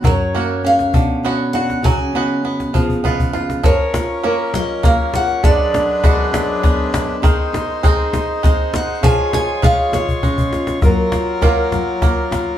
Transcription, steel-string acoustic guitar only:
X:1
M:6/8
L:1/8
Q:3/8=67
K:F#
V:1 name="Steel-string acoustic guitar"
c2 e2 z f | g4 z2 | c3 d e f | =d4 z2 |
z4 d f | g g e c2 z | z6 |]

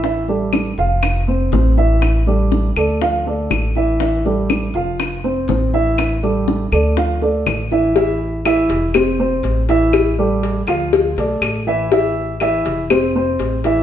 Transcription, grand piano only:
X:1
M:4/4
L:1/8
Q:1/4=121
K:Am
V:1 name="Grand piano"
[E,Ee] [G,GA]2 [F,Ff]2 [Cc] [Cc] [E,Ee]- | [E,Ee] [G,GA]2 [A,Ad] [F,Ff] [A,Ad]2 [E,Ee] | [E,Ee] [G,GA]2 [F,Ff]2 [Cc] [Cc] [E,Ee]- | [E,Ee] [G,GA]2 [A,Ad] [F,Ff] [A,Ad]2 [E,Ee] |
[E,Ee]2 [E,Ee]2 [Cc] [Cc]2 [E,Ee]- | [E,Ee] [G,GA]2 [F,Ff]2 [A,Ad]2 [E,Ee] | [E,Ee]2 [E,Ee]2 [Cc] [Cc]2 [E,Ee] |]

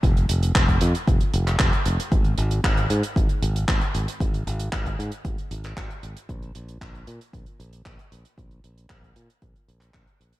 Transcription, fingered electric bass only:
X:1
M:4/4
L:1/8
Q:1/4=115
K:Bbmix
V:1 name="Fingered electric bass" clef=bass
F,,, F,,, F,,, F,, F,,, F,,, F,,, F,,, | A,,, A,,, A,,, A,, A,,, A,,, A,,, A,,, | A,,, A,,, A,,, A,, A,,, A,,, A,,, A,,, | B,,, B,,, B,,, B,, B,,, B,,, B,,, B,,, |
B,,, B,,, B,,, B,, B,,, B,,, B,,, B,,, |]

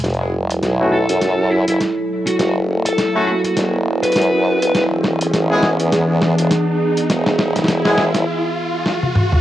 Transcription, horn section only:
X:1
M:4/4
L:1/16
Q:"Swing 16ths" 1/4=102
K:F#m
V:1 name="Horn section"
z4 z [A,CEF] z8 z2 | z4 z [A,CEF] z8 z2 | z4 z [G,B,EG] z8 z2 | z4 z [G,B,EG] z8 z2 |]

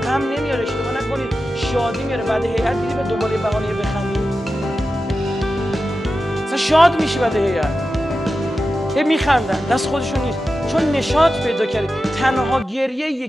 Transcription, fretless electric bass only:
X:1
M:4/4
L:1/16
Q:1/4=95
K:C
V:1 name="Fretless electric bass" clef=bass
G,,,2 G,,,2 G,,,2 A,,,2 G,,,2 G,,,2 G,,,2 F,,,2 | G,,,2 G,,,2 G,,,2 A,,,2 C,,2 C,,2 D,,2 F,,,2 | G,,,2 z G,,, G,,,2 G,,,3 z G,,,2 G,,,2 F,,,2 | G,,,2 z G,,, G,,,2 G,,,3 z G,,,2 G,,,2 F,,,2 |
G,,,2 z G,,, G,,,2 G,,,3 z G,,,2 G,,,2 F,,,2 |]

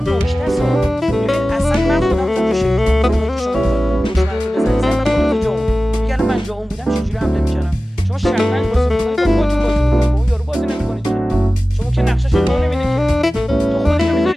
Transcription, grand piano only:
X:1
M:4/4
L:1/8
Q:"Swing" 1/4=235
K:G
V:1 name="Grand piano"
z3 [G,B,DF]2 [G,B,DG] z2 | [G,B,^CE]3 z3 [G,B,CE]2 | z2 [F,A,CE] z4 [F,A,CE] | z3 [G,B,^CE]3 [G,B,CE] z |
z3 [F,A,CDE]3 z2 | [F,A,CDE] z6 z | [G,A,B,D=F] z4 [G,A,B,DG] z2 | [F,A,CDE]3 z4 z |
[G,A,B,D=F]3 z4 z | [G,A,B,D=F] z4 [G,A,B,DF] z2 | z2 [F,A,CDE]3 z [F,A,CDF]2 | [F,A,^CEF] z4 [F,A,B,^DF] z2 |
[E,G,B,DF] z6 z | z [G,A,B,^CE]3 z2 [G,A,B,CE] z |]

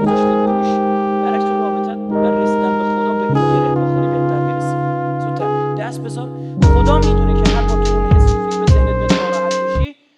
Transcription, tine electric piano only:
X:1
M:4/4
L:1/8
Q:"Swing 16ths" 1/4=73
K:Abmix
V:1 name="Tine electric piano"
[A,EBc=g]4- [A,EBcg] [A,E=GBe]3 | [D,DEF_c]8 | [G,DEAB]8 |]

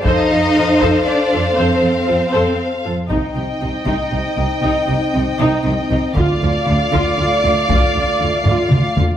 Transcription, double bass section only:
X:1
M:3/4
L:1/8
Q:1/4=118
K:Cdor
V:1 name="Double bass section" clef=bass
F,, F,, F,, F,, z F,, | F,, F,, F,, F,, z F,, | C,, C,, C,, C,, C,, C,, | C,, C,, C,, C,, C,, C,, |
D,, D,, D,, D,, D,, D,, | D,, D,, D,, D,, D,, D,, |]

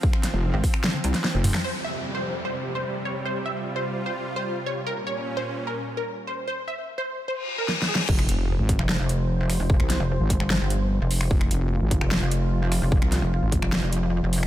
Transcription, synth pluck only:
X:1
M:4/4
L:1/16
Q:1/4=149
K:Cphr
V:1 name="Synth pluck"
z16 | c z =e2 z c2 z c2 z c2 z d z | c z =e2 z c2 z c2 z c2 z d z | B z d2 z c2 z B2 z B2 z c z |
c z =e2 z c2 z c2 z B2 z A z | z16 | z16 | z16 |
z16 |]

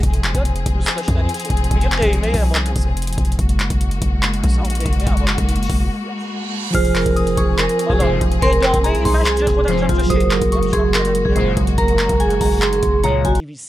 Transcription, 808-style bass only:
X:1
M:4/4
L:1/16
Q:1/4=143
K:Fphr
V:1 name="808-style bass" clef=bass
F,,,3 F,,,3 F,,,2 z2 F,,2 z2 F,,,2 | F,,,3 F,,,2 C,, C,,4 F,,,4 F,,,2 | G,,,3 G,,,3 G,,,4 B,,,4 G,,,2 | G,,,3 G,,,3 G,,,2 z8 |
F,,,3 F,,,3 F,,,3 z2 F,,,2 G,,, F,,,2 | F,,,3 F,,,2 C,, C,,4 F,,,4 F,,,2 | G,,,3 G,,,3 G,,,4- G,,, G,,,3 G,,,2 | G,,,3 G,,,3 G,,,4 G,,,2 D,,2 G,,,2 |]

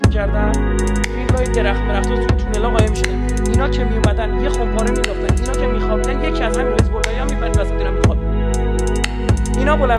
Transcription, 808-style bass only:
X:1
M:4/4
L:1/8
Q:1/4=120
K:G#m
V:1 name="808-style bass" clef=bass
G,,,4- G,,, G,,,3- | G,,, F,,,2 G,,,3 G,,,2 | F,,,4- F,,, F,,,3- | F,,,3 F,,,3 F,,,2 |
G,,,4- G,,, G,,,3 |]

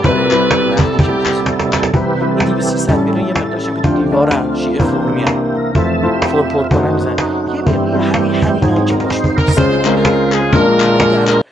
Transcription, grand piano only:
X:1
M:4/4
L:1/8
Q:"Swing" 1/4=126
K:C
V:1 name="Grand piano"
[G,CEB] [G,CEB]2 z4 z | [G,CEB] [G,CEB]2 z [G,^CEA]3 z | [A,DFc] [A,DFd]2 z [_B,DEc]3 z | [A,EFc] [A,EFc]2 z [A,^D^Fc]3 z |
[G,CEc] [G,CDEc]2 z [_A,_E_Gc]3 z | [K:Db] [A,CDFc] [A,CDFB]2 z [A,B,D=DFB]3 z |]
V:2 name="Grand piano" clef=bass
[C,,C,]8 | [C,,C,]4 [A,,,A,,]4 | [D,,D,]4 [C,,C,]4 | [F,,,F,,]4 [^F,,,^F,,]4 |
[G,,,G,,]4 [_A,,,_A,,]4 | [K:Db] [D,,D,]4 [B,,,B,,]4 |]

